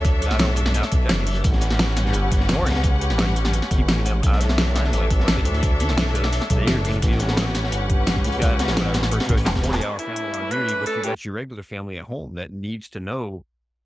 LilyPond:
<<
  \new Staff \with { instrumentName = "String section" } { \time 4/4 \key b \minor \tempo 4 = 172 <d' a' cis'' e''>1 | <cis' g' b' fis''>1~ | <cis' g' b' fis''>1 | <d' a' cis'' e''>1~ |
<d' a' cis'' e''>1 | <cis' g' b' fis''>1~ | <cis' g' b' fis''>1 | <a cis' d' e' b'>1 | }
  \new Staff \with { instrumentName = "Alto saxophone" } { \time 4/4 \key b \minor r1 | r1 | r1 | r1 |
r1 | r1 | r1 | r8 e'4. b'4 a'8 g'8 | }
  \new Staff \with { instrumentName = "Analog synth bass" } { \clef bass \time 4/4 \key b \minor d,8. b,,4. r16 b,,8 fis,,4 | a,,2 g,,4. cis,8~ | cis,8. a,,4. r16 g,,8 a,,4 | b,,2 a,,4. d,8~ |
d,8. b,,4. r16 b,,8 fis,,4 | a,,2 g,,4. cis,8~ | cis,8. a,,4. r16 a,,8 e,,4 | r1 | }
  \new DrumStaff \with { instrumentName = "Drums" } \drummode { \time 4/4 <hh bd>8 hh16 sn16 <hh sn>16 sn16 hh16 sn16 hh16 sn16 <hh bd>8 <hh sn>8 <hh hho>16 hh16 | <hh bd>16 sn16 <hh sn>16 sn16 <hh sn>16 sn16 <hh sn>16 sn16 hh8 <hh bd>16 sn16 <hh sn>16 bd16 <hh sn>32 <hh sn>32 <hh sn>16 | <hh bd>8 hh16 sn16 <hh sn>16 sn16 hh16 sn16 hh16 sn16 <hh bd>8 <hh sn>8 hh8 | <hh bd>16 sn16 <hh sn>16 sn16 <hh sn>16 sn16 <hh sn>16 sn16 hh8 <hh bd>16 sn16 <hh sn>16 bd16 hh16 hh16 |
<hh bd>8 hh16 sn16 <hh sn>16 sn16 hh16 sn16 hh16 sn16 <hh bd>8 <hh sn>8 <hh hho>16 hh16 | <hh bd>16 sn16 <hh sn>16 sn16 <hh sn>16 sn16 <hh sn>16 sn16 hh8 <hh bd>8 <hh sn>16 bd16 hh16 hh16 | <hh bd>8 <hh sn>16 <hh sn>16 <hh sn>16 sn16 <hh sn>16 sn16 hh16 <hh sn>16 <hh bd sn>16 hh16 <hc hh sn>16 <hh bd sn>16 <hh sn>16 <hc hh sn>16 | hh8 hh8 hh8 hh8 hh8 hh8 hh8 hh8 | }
>>